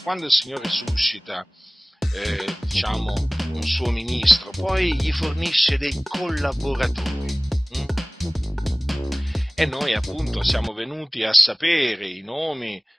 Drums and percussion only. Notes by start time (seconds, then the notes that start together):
0.19 closed hi-hat
0.42 open hi-hat
0.57 cross-stick, closed hi-hat
0.65 snare
0.79 closed hi-hat
0.88 kick, open hi-hat
1.02 closed hi-hat
2.02 kick, closed hi-hat, crash, tambourine
2.17 closed hi-hat, tambourine
2.25 open hi-hat, tambourine
2.40 cross-stick, closed hi-hat, tambourine
2.48 snare, closed hi-hat, tambourine
2.63 kick, tambourine
2.71 open hi-hat, tambourine
2.86 closed hi-hat, tambourine
2.94 closed hi-hat, tambourine
3.09 cross-stick, tambourine
3.17 kick, open hi-hat, tambourine
3.31 snare, closed hi-hat, tambourine
3.40 snare, closed hi-hat, tambourine
3.54 tambourine
3.62 open hi-hat, tambourine
3.77 tambourine
3.85 kick, closed hi-hat, tambourine
4.00 closed hi-hat, tambourine
4.08 open hi-hat, tambourine
4.23 kick, cross-stick, closed hi-hat, tambourine
4.31 snare, closed hi-hat, tambourine
4.46 tambourine
4.54 open hi-hat, tambourine
4.69 kick, closed hi-hat, tambourine
4.77 closed hi-hat, tambourine
4.92 cross-stick, tambourine
5.00 kick, open hi-hat, tambourine
5.15 closed hi-hat, tambourine
5.23 snare, closed hi-hat, tambourine
5.38 tambourine
5.46 snare, open hi-hat, tambourine
5.60 tambourine
5.69 kick, closed hi-hat, tambourine
5.83 closed hi-hat, tambourine
5.91 open hi-hat, tambourine
6.06 cross-stick, closed hi-hat, tambourine
6.14 snare, closed hi-hat, tambourine
6.29 kick, tambourine
6.37 open hi-hat, tambourine
6.52 closed hi-hat, tambourine
6.60 closed hi-hat, tambourine
6.75 cross-stick, tambourine
6.83 kick, open hi-hat, tambourine
6.98 snare, closed hi-hat, tambourine
7.06 snare, closed hi-hat, tambourine
7.21 tambourine
7.29 open hi-hat, tambourine
7.44 tambourine
7.52 kick, closed hi-hat, tambourine
7.67 closed hi-hat, tambourine
7.75 open hi-hat, tambourine
7.89 kick, cross-stick, closed hi-hat, tambourine
7.98 snare, closed hi-hat, tambourine
8.12 tambourine
8.20 open hi-hat, tambourine
8.35 kick, closed hi-hat, tambourine
8.43 closed hi-hat, tambourine
8.58 cross-stick, tambourine
8.66 kick, open hi-hat, tambourine
8.81 closed hi-hat, tambourine
8.89 snare, closed hi-hat, tambourine
9.04 tambourine
9.12 snare, open hi-hat, tambourine
9.27 tambourine
9.35 kick, closed hi-hat, tambourine
9.50 closed hi-hat, tambourine
9.58 open hi-hat, tambourine
9.73 cross-stick, closed hi-hat, tambourine
9.81 snare, closed hi-hat, tambourine
9.96 kick, tambourine
10.04 open hi-hat, tambourine
10.18 closed hi-hat, tambourine
10.26 closed hi-hat, tambourine
10.41 cross-stick, tambourine
10.49 kick, open hi-hat, tambourine
10.64 snare, closed hi-hat, tambourine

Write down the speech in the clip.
Quando il Signore suscita, eh, diciamo, un suo ministro, poi gli fornisce dei collaboratori. Hm? E noi appunto siamo venuti a sapere i nomi,